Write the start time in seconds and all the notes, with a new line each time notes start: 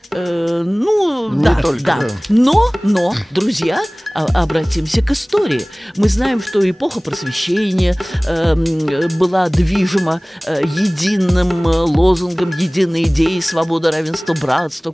0.04 shaker
0.12 cross-stick
0.26 shaker
0.47 shaker
1.43 kick
1.65 open hi-hat
1.79 shaker
1.87 cross-stick
2.01 claves, shaker
2.09 open hi-hat
2.22 shaker
2.44 shaker
2.52 kick, open hi-hat
2.66 shaker
2.74 cross-stick
2.88 shaker
2.96 open hi-hat, claves
3.10 shaker
3.40 open hi-hat
3.54 shaker
3.62 cross-stick
3.76 claves, shaker
3.84 open hi-hat
3.98 shaker
4.06 claves
4.20 shaker
4.28 kick, open hi-hat
4.42 shaker
4.50 cross-stick
4.64 kick, shaker
4.72 open hi-hat
4.85 shaker
4.94 kick
5.16 open hi-hat
5.29 shaker
5.37 cross-stick
5.51 claves, shaker
5.59 open hi-hat
5.73 shaker
5.95 shaker
6.03 kick, open hi-hat
6.17 shaker
6.25 cross-stick
6.39 shaker
6.47 open hi-hat, claves
6.61 shaker
6.91 open hi-hat
7.05 shaker
7.13 cross-stick
7.26 claves, shaker
7.35 open hi-hat
7.49 shaker
7.57 claves
7.70 shaker
7.78 kick, open hi-hat
7.92 shaker
8.00 cross-stick
8.14 kick, shaker
8.22 open hi-hat
8.36 shaker
8.44 kick
8.66 open hi-hat
8.80 shaker
8.88 cross-stick
9.02 claves, shaker
9.10 open hi-hat
9.24 shaker
9.45 shaker
9.53 kick, open hi-hat
9.67 shaker
9.75 cross-stick
9.89 shaker
9.97 open hi-hat, claves
10.11 shaker
10.41 open hi-hat
10.55 shaker
10.63 cross-stick
10.77 claves, shaker
10.85 open hi-hat
10.99 shaker
11.07 claves
11.21 shaker
11.29 kick, open hi-hat
11.42 shaker
11.50 cross-stick
11.64 kick, shaker
11.73 open hi-hat
11.86 shaker
11.94 kick
12.16 open hi-hat
12.30 shaker
12.38 cross-stick
12.52 claves, shaker
12.60 open hi-hat
12.74 shaker
12.96 shaker
13.04 kick, open hi-hat
13.18 shaker
13.26 cross-stick
13.40 shaker
13.48 open hi-hat, claves
13.62 shaker
13.84 shaker
13.92 open hi-hat
14.06 shaker
14.14 cross-stick
14.28 claves, shaker
14.36 open hi-hat
14.50 shaker
14.58 claves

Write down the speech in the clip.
Э, ну, Не да, только, да. да. Но, но, друзья, а- обратимся к истории. Мы знаем, что эпоха просвещения эм, была движима э, единым э, лозунгом, единой идеей свобода, равенство, братство,